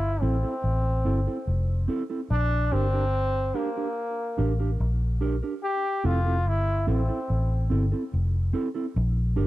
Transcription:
0.00 0.20 G1 medium
0.00 0.23 E4 medium
0.22 0.43 A1 medium
0.22 1.88 C4 medium
0.22 0.35 C4 medium
0.22 0.36 E4 medium
0.22 0.36 A4 medium
0.43 0.54 C4 soft
0.43 0.53 E4 medium
0.43 0.53 A4 medium
0.64 1.03 A1 medium
1.05 1.26 G1 medium
1.05 1.19 C4 medium
1.05 1.19 E4 medium
1.05 1.19 A4 medium
1.27 1.37 C4 soft
1.27 1.37 E4 medium
1.27 1.37 A4 medium
1.47 1.87 F1 medium
1.88 2.02 C4 medium
1.88 2.02 E4 medium
1.88 2.02 A4 medium
2.10 2.20 C4 medium
2.10 2.20 E4 medium
2.10 2.20 A4 medium
2.30 2.70 A#1 loud
2.30 2.74 D4 loud
2.72 3.51 G1 medium
2.72 3.58 C4 loud
2.72 2.85 D4 medium
2.72 2.86 G4 medium
2.72 2.86 A#4 medium
2.93 3.03 D4 soft
2.93 3.03 G4 medium
2.93 3.03 A#4 medium
3.54 4.80 A#3 medium
3.54 3.68 D4 medium
3.54 3.69 G4 medium
3.54 3.69 A#4 medium
3.76 3.87 D4 medium
3.76 3.87 G4 medium
3.76 3.86 A#4 medium
4.38 4.78 A1 medium
4.38 4.52 D4 medium
4.38 4.52 G4 medium
4.38 4.52 A#4 medium
4.59 4.70 D4 medium
4.59 4.70 G4 medium
4.59 4.69 A#4 medium
4.80 5.40 A#1 medium
5.21 5.35 D4 medium
5.21 5.35 G4 medium
5.21 5.35 A#4 medium
5.43 5.53 D4 soft
5.43 5.53 G4 medium
5.43 5.53 A#4 medium
5.63 6.07 G4 loud
6.04 6.46 F1 loud
6.04 6.18 C4 medium
6.04 6.18 E4 medium
6.04 6.49 F4 loud
6.04 6.19 A4 loud
6.25 6.36 C4 medium
6.25 6.36 E4 medium
6.25 6.36 A4 medium
6.46 6.86 G1 medium
6.46 6.88 E4 loud
6.87 7.08 A1 medium
6.87 7.01 C4 medium
6.87 7.67 C4 medium
6.87 7.01 E4 medium
6.87 7.02 A4 loud
7.08 7.19 C4 soft
7.08 7.19 E4 medium
7.08 7.19 A4 medium
7.30 7.69 A1 medium
7.70 7.92 G1 loud
7.70 7.84 C4 medium
7.70 7.85 E4 medium
7.70 7.85 A4 medium
7.92 8.03 C4 medium
7.92 8.02 E4 medium
7.92 8.02 A4 medium
8.13 8.53 F1 medium
8.53 8.67 C4 medium
8.53 8.68 E4 medium
8.53 8.68 A4 loud
8.75 8.86 C4 medium
8.75 8.85 E4 medium
8.75 8.85 A4 medium
8.96 9.36 A#1 loud
9.36 9.46 G1 medium
9.36 9.46 D4 medium
9.36 9.46 G4 medium
9.36 9.46 A#4 loud

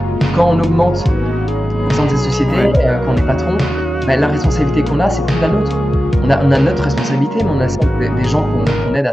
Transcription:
0.00 0.16 F#1 loud
0.00 0.97 F#3 medium
0.00 0.98 G#3 medium
0.00 0.98 A#3 medium
0.00 0.98 C#4 medium
0.00 0.99 F4 medium
0.00 1.04 G#4 medium
0.00 1.01 F5 medium
0.00 1.04 A#5 loud
0.21 1.00 F#1 medium
0.21 snare loud
0.21 closed hi-hat medium
0.63 closed hi-hat medium
1.04 2.06 G#1 medium
1.04 2.66 F#3 medium
1.04 2.67 A#3 medium
1.04 2.67 B3 medium
1.04 2.68 C#4 medium
1.04 2.68 D#4 medium
1.04 1.50 F#4 loud
1.04 4.40 C#5 medium
1.04 2.73 A#5 medium
1.04 2.73 B5 medium
1.04 kick loud
1.04 closed hi-hat medium
1.48 2.76 G#4 loud
1.48 closed hi-hat medium
1.90 snare loud
1.90 closed hi-hat medium
2.13 3.17 B1 medium
2.33 closed hi-hat medium
2.73 4.35 F#3 medium
2.73 4.36 A#3 medium
2.73 4.36 C#4 medium
2.73 4.36 D#4 medium
2.73 3.19 A#4 loud
2.73 6.09 F5 medium
2.73 4.37 F5 medium
2.73 4.42 D#6 loud
2.73 kick loud
2.73 closed hi-hat medium
3.17 4.38 D#2 medium
3.17 4.44 F#4 loud
3.17 kick loud
3.17 closed hi-hat medium
3.60 snare loud
3.60 closed hi-hat medium
4.02 closed hi-hat medium
4.42 5.45 A#1 loud
4.42 6.04 F3 medium
4.42 6.05 G#3 medium
4.42 6.05 A#3 medium
4.42 6.05 C#4 medium
4.42 6.06 F4 medium
4.42 4.99 G#4 loud
4.42 6.12 A#4 medium
4.42 6.12 G#5 medium
4.42 6.11 C#6 medium
4.42 kick loud
4.42 closed hi-hat medium
4.86 closed hi-hat medium
5.28 6.09 G#4 loud
5.28 snare loud
5.28 closed hi-hat medium
5.51 6.07 C#2 medium
5.70 closed hi-hat medium
5.93 kick medium
6.12 6.55 F#1 medium
6.12 7.73 F#3 medium
6.12 7.74 G#3 medium
6.12 7.74 A#3 medium
6.12 7.75 C#4 medium
6.12 7.75 F4 medium
6.12 7.80 G#4 medium
6.12 7.36 A#4 loud
6.12 7.80 F5 medium
6.12 7.80 A#5 medium
6.12 kick loud
6.12 closed hi-hat medium
6.55 6.74 C#2 medium
6.55 snare medium
6.55 closed hi-hat medium
6.78 6.94 C#2 loud
6.97 snare loud
6.97 closed hi-hat medium
7.40 7.75 F#1 medium
7.40 closed hi-hat medium
7.81 8.83 G#1 loud
7.81 8.96 F#3 medium
7.81 8.96 A#3 medium
7.81 8.96 B3 medium
7.81 8.96 C#4 medium
7.81 8.96 D#4 medium
7.81 8.26 F#4 loud
7.81 8.96 C#5 medium
7.81 8.96 G#5 medium
7.81 8.96 A#5 medium
7.81 kick loud
7.81 closed hi-hat medium
8.24 8.65 G#4 loud
8.24 closed hi-hat medium
8.66 8.96 A#4 loud
8.66 snare loud
8.66 closed hi-hat medium
8.90 8.96 B1 medium

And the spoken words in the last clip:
quand on augmente au sein de cette société, euh, quand on est patron, ben, la responsabilité qu'on a, c'est plus la nôtre. On a, on a notre responsabilité, mais on a celle des gens qu'on aide à